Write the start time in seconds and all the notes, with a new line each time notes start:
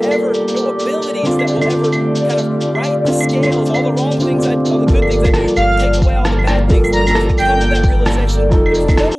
Already playing: G3 A#3 F4 G4 A4 D5
0.02 shaker
0.11 cabasa, claves
0.34 shaker
0.48 shaker
0.57 cabasa
0.79 shaker
1.02 cabasa, shaker
1.23 D3 C4, shaker
1.27 F4
1.33 A3
1.39 claves
1.47 cabasa
1.57 D3 C4
1.61 F4, claves, shaker
1.70 shaker
1.80 F4
1.84 shaker
1.93 cabasa, claves
2.15 shaker
2.30 shaker
2.38 cabasa
2.61 shaker
2.75 claves
2.83 cabasa
3.04 D3 C4, shaker
3.08 F4
3.20 claves
3.29 cabasa
3.39 D3 C4
3.43 claves, shaker
3.47 F4
3.52 shaker
3.66 shaker
3.74 cabasa, claves
3.97 shaker
4.11 shaker
4.18 D3 C4, cabasa
4.22 F4
4.30 D3 C4
4.38 F4
4.43 shaker
4.66 cabasa, shaker
4.87 G1 F3 G3 A#3 A4, kick, shaker
5.02 claves
5.11 cabasa
5.19 F3 A#3
5.25 A#3, kick, claves, shaker
5.29 A4
5.34 cross-stick, shaker
5.41 A4
5.48 shaker
5.56 G1 F5, cabasa, claves
5.79 shaker
5.94 shaker
6.02 kick, cabasa
6.25 cross-stick, shaker
6.39 claves
6.47 cross-stick, cabasa
6.68 G1 F3 A#3 A4, kick, shaker
6.84 claves
6.93 A#5, cabasa
7.03 F3
7.07 A#3 A4, claves, shaker
7.15 cross-stick, shaker
7.29 kick, shaker
7.38 G1 G5, cabasa, claves
7.61 shaker
7.75 shaker
7.84 kick, cabasa
8.06 cross-stick, shaker
8.29 cabasa
8.49 F1 F3 D#4, kick, shaker
8.53 A4
8.66 claves
8.70 C4
8.74 cabasa
8.79 G4
8.84 F3
8.88 D#4 A4, kick, claves, shaker
8.98 cross-stick, shaker
9.11 shaker